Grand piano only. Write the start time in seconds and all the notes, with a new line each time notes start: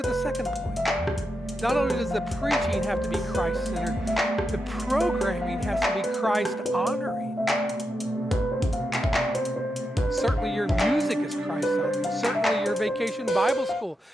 0.04 B4
0.25 C5
0.46 F5
0.77 E5
0.87 D5
1.69 B4
1.90 C5
2.11 F5
2.42 E5
2.52 D5
2.73 C5
2.94 C5
3.34 B4
3.55 C5
3.76 F5
4.07 E5
4.17 D5
5.01 B4
5.21 C5
5.42 F5
5.72 E5
5.83 D5
6.04 B4
6.25 B4
6.65 B4
6.86 C5
7.07 F5
7.37 E5
7.48 D5
8.31 B4
8.52 C5
8.73 F5
9.03 E5
9.14 D5
9.35 C5
9.56 C5
9.97 B4
10.18 C5
10.37 F5
10.69 E5
10.79 D5
11.63 B4
11.83 C5
12.04 F5
12.35 E5
12.45 D5
12.66 C5
12.87 C5
13.27 B4
13.48 C5
13.69 F5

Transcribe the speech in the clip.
at the second point. Not only does the preaching have to be Christ centered, the programming has to be Christ honoring. Certainly, your music is Christ honoring. Certainly, your vacation Bible school